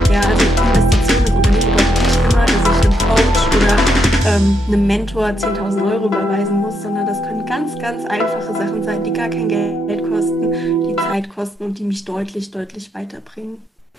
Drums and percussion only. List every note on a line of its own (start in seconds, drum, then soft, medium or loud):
0.05 kick loud
0.05 closed hi-hat medium
0.14 snare medium
0.22 closed hi-hat medium
0.40 snare loud
0.40 closed hi-hat medium
0.49 snare soft
0.57 closed hi-hat medium
0.66 snare soft
0.75 closed hi-hat medium
0.92 kick loud
0.92 snare loud
0.92 closed hi-hat medium
1.01 snare soft
1.09 snare loud
1.09 closed hi-hat medium
1.18 kick medium
1.27 closed hi-hat medium
1.44 kick loud
1.44 closed hi-hat medium
1.53 snare medium
1.61 closed hi-hat medium
1.61 closed hi-hat loud
1.79 snare loud
1.79 closed hi-hat medium
1.87 snare medium
1.96 snare medium
1.96 closed hi-hat medium
2.00 snare medium
2.00 closed hi-hat medium
2.05 snare medium
2.05 closed hi-hat medium
2.09 snare medium
2.09 closed hi-hat medium
2.13 closed hi-hat medium
2.13 open hi-hat medium
2.31 kick loud
2.31 closed hi-hat medium
2.31 closed hi-hat loud
2.48 snare loud
2.48 closed hi-hat medium
2.65 closed hi-hat loud
2.65 closed hi-hat medium
2.74 snare soft
2.83 kick loud
2.83 closed hi-hat medium
2.91 snare medium
3.00 closed hi-hat loud
3.00 closed hi-hat medium
3.17 snare loud
3.17 closed hi-hat medium
3.26 snare soft
3.35 closed hi-hat medium
3.43 snare soft
3.52 snare medium
3.52 closed hi-hat medium
3.61 snare medium
3.69 snare soft
3.69 closed hi-hat loud
3.69 closed hi-hat medium
3.78 snare medium
3.78 snare soft
3.87 snare medium
3.87 snare loud
3.87 closed hi-hat medium
3.95 snare medium
3.95 snare soft
4.04 snare medium
4.04 closed hi-hat loud
4.04 closed hi-hat medium
4.13 snare medium
4.21 crash medium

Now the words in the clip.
Mhm. Ja, also Investitionen ins Unternehmen bedeutet nicht immer, dass ich einem Coach oder ähm, einem Mentor 10.000 Euro überweisen muss, sondern das können ganz, ganz einfache Sachen sein, die gar kein Geld kosten, die Zeit kosten und die mich deutlich, deutlich weiterbringen.